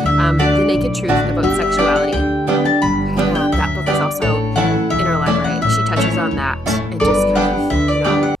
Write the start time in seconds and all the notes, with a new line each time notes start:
Already playing: F#4
0.03 D2 D3 E5
0.38 D3 A3 D4 F#4 D5 A5
0.56 D4 F#4
0.74 B1 A2
1.08 A1 D3 A3 D4 F#4 D5 A5
1.25 D4 F#4
1.43 G1 G2 G4 E5
1.62 E5
1.77 G3 B3 D4 G4 D5 G5
1.95 D4 G4 F#5
2.12 D2 D3 G5
2.47 G3 B3 D4 G4 D5 G5
2.65 D4 G4 A5
2.82 G1 G2 B5
3.05 F#4
3.16 G3 B3 D4 G4 D5 G5
3.35 D4 G4 G5
3.52 D2 F#2 E5
3.86 G2 G3 B3 D4 G4 D5 G5
4.22 A1 A2 A4 C#5
4.55 E3 A3 C#4 E4 C#5 F#5 A5
4.74 C#4 E4
4.90 E1 E2 E5
5.26 E3 A3 C#4 E4 C#5 D5 A5
5.44 C#4 E4 F#5
5.61 A1 A2 E5
5.95 E3 A3 C#4 E4 C#5 A5
6.14 C#4 E4
6.31 E1 B2
6.66 A2 A3 C#4 E4 C#5 A5
7.00 G1 G2 B4 D5
7.35 G3 B3 D4 G4 D5 F#5 G5
7.53 D4 G4
7.70 D2 D3 E5
7.88 D5
8.04 G3 B3 D4 G4 D5 G5
8.22 D4 G4 F#5